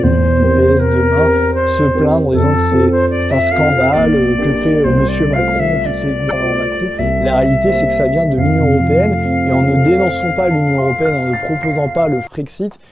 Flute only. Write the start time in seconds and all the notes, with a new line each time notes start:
0.03 C5
0.79 A#4
1.55 C5
2.31 A4
2.92 C5
3.10 D5
3.31 E5
3.51 F5
3.93 D5
4.84 C5
5.09 D5
5.33 F5
5.60 E5
5.86 D5
6.99 E5
8.37 F5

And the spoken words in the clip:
du, PS demain, se plaindre en disant que c'est un scandale, euh, que fait Monsieur Macron, tous ces gouvernements Macron. La réalité, c'est que ça vient de l'Union européenne, et en ne dénonçant pas l'Union européenne, en ne proposant pas le Frexit,